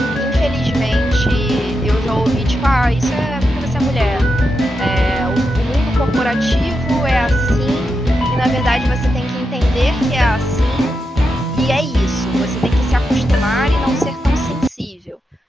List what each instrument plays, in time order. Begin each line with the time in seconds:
Already playing: fingered electric bass D2, distorted electric guitar D3 A3 D4, electric slide guitar B4
0.14 distorted electric guitar D3 A3, electric slide guitar C#5, snare, ride
0.33 fingered electric bass E1, distorted electric guitar E2 B2 E3, kick, ride
0.37 electric slide guitar E5
0.52 distorted electric guitar E2 B2, ride
0.73 fingered electric bass E1, distorted electric guitar E2 B2, snare, ride
0.91 distorted electric guitar E2 B2 E3, electric slide guitar C#5, kick, ride
1.11 fingered electric bass G#1, distorted electric guitar E2 B2, electric slide guitar B4, kick, ride
1.30 distorted electric guitar E2 B2, electric slide guitar G#4, kick, ride
1.49 fingered electric bass B1, distorted electric guitar E2 B2 E3, snare, ride
1.69 distorted electric guitar E2 B2, snare, ride
1.89 fingered electric bass E1, distorted electric guitar E2 B2 E3, kick, ride
2.07 distorted electric guitar E2 B2, ride
2.26 fingered electric bass G#1, distorted electric guitar E2 B2, snare, ride
2.45 fingered electric bass B1, distorted electric guitar E2 B2 E3, kick, ride
2.64 fingered electric bass B1, distorted electric guitar E2 B2, kick, ride
2.83 distorted electric guitar E2 B2, kick, ride
3.02 fingered electric bass B1, distorted electric guitar B2 F#3 B3, snare, ride
3.23 distorted electric guitar B2 F#3, ride
3.41 fingered electric bass E1, distorted electric guitar E2 B2, kick, ride
3.46 distorted electric guitar E3
3.61 distorted electric guitar E2 B2, ride
3.80 fingered electric bass E1, distorted electric guitar E2 B2, snare, ride
3.99 distorted electric guitar E2 B2 E3, electric slide guitar G4, kick, ride
4.20 fingered electric bass G#1, distorted electric guitar E2 B2, electric slide guitar B4, kick, ride
4.38 distorted electric guitar E2 B2, electric slide guitar D5, kick, ride
4.59 fingered electric bass B1, distorted electric guitar E2 B2 E3, electric slide guitar E5, snare, ride
4.78 distorted electric guitar E2 B2, electric slide guitar B4, ride
4.96 fingered electric bass E1, distorted electric guitar E2 B2 E3, kick, ride
5.16 distorted electric guitar E2 B2, ride
5.36 fingered electric bass G#1, distorted electric guitar E2 B2, snare, ride
5.55 fingered electric bass G#1, distorted electric guitar E2 B2 E3, kick, ride
5.73 fingered electric bass A1, distorted electric guitar A2 E3 A3, kick, ride
5.94 distorted electric guitar A2 E3, electric slide guitar A4, kick, ride
6.14 fingered electric bass D2, distorted electric guitar D3 A3 D4, electric slide guitar B4, snare, ride
6.33 distorted electric guitar D3 A3, electric slide guitar C#5, ride
6.50 fingered electric bass E1, distorted electric guitar E2 B2 E3, electric slide guitar E5, kick, ride
6.71 distorted electric guitar E2 B2, ride
6.89 fingered electric bass E1, distorted electric guitar E2 B2, snare, ride
7.07 distorted electric guitar E2 B2 E3, electric slide guitar C#5, kick, ride
7.28 fingered electric bass G#1, distorted electric guitar E2 B2, electric slide guitar B4, kick, ride
7.48 distorted electric guitar E2 B2, electric slide guitar G#4, kick, ride
7.67 fingered electric bass B1, distorted electric guitar E2 B2 E3, snare, ride
7.86 distorted electric guitar E2 B2, ride
8.05 fingered electric bass E1, distorted electric guitar E2 B2 E3, kick, ride
8.10 electric slide guitar E5
8.21 distorted electric guitar E2 B2, electric slide guitar B5
8.26 ride
8.33 electric slide guitar G5
8.44 distorted electric guitar E2 B2, electric slide guitar E5, snare, ride
8.49 fingered electric bass G#1
8.61 distorted electric guitar E2 B2 E3, electric slide guitar B5
8.65 fingered electric bass B1, kick, ride
8.71 electric slide guitar G#5
8.83 fingered electric bass B1, distorted electric guitar E2 B2, kick, ride
9.03 distorted electric guitar E2 B2, kick, ride
9.20 distorted electric guitar B2 F#3 B3
9.41 distorted electric guitar B2 F#3
9.60 fingered electric bass E1, distorted electric guitar E2 B2 E3, kick, crash, shaker
9.74 shaker
9.79 fingered electric bass D2, distorted electric guitar D3 A3 D4, kick, open hi-hat, shaker
9.92 shaker
10.01 fingered electric bass E1, distorted electric guitar E2 B2, snare, open hi-hat, shaker
10.19 fingered electric bass G1, distorted electric guitar G2 D3 G3, electric slide guitar D5, kick, open hi-hat, shaker
10.33 shaker
10.39 electric slide guitar A4, open hi-hat, shaker
10.59 fingered electric bass E1, distorted electric guitar E2 B2 E3, electric slide guitar E4, kick, open hi-hat, shaker
10.79 electric slide guitar E4, snare, open hi-hat, shaker
10.99 open hi-hat, shaker
11.16 fingered electric bass E1, distorted electric guitar E2 B2 E3, kick, open hi-hat, shaker
11.21 electric slide guitar E4
11.27 shaker
11.36 muted distorted electric guitar stroke, muted fingered electric bass stroke, open hi-hat, shaker
11.46 shaker
11.55 fingered electric bass E1, distorted electric guitar E2 B2, snare, open hi-hat, shaker
11.75 muted distorted electric guitar stroke, muted fingered electric bass stroke, open hi-hat, shaker
11.86 shaker
11.94 fingered electric bass B1, distorted electric guitar B2 F#3 B3, kick, open hi-hat, shaker
12.14 open hi-hat, shaker
12.32 snare, open hi-hat, shaker
12.51 open hi-hat, shaker
12.70 fingered electric bass E1, distorted electric guitar E2 B2, kick, open hi-hat, shaker
12.74 distorted electric guitar E3
12.91 fingered electric bass D2, distorted electric guitar D3 A3 D4, kick, open hi-hat, shaker
13.01 shaker
13.10 fingered electric bass E1, distorted electric guitar E2 B2, snare, open hi-hat, shaker
13.29 fingered electric bass G1, distorted electric guitar G2 D3 G3, kick, crash, shaker
13.34 electric slide guitar D5
13.42 shaker
13.50 electric slide guitar A4, shaker
13.66 fingered electric bass E1, distorted electric guitar E2 B2 E3, kick, open hi-hat, shaker
13.73 electric slide guitar E4
13.86 snare, open hi-hat, shaker
13.92 electric slide guitar E4
13.96 shaker
14.05 open hi-hat, shaker
14.24 fingered electric bass E1, distorted electric guitar E2 B2 E3, electric slide guitar E4, kick, open hi-hat, shaker
14.35 shaker
14.43 muted fingered electric bass stroke, muted distorted electric guitar stroke, open hi-hat, shaker
14.54 shaker
14.62 fingered electric bass E1, snare, open hi-hat, shaker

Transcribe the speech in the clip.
infelizmente eu já ouvi tipo, ah, isso é porque você é mulher. É, o, o, mundo corporativo é assim, e na verdade você tem que entender que é assim, e é isso. Você tem que se acostumar e não ser tão sensível.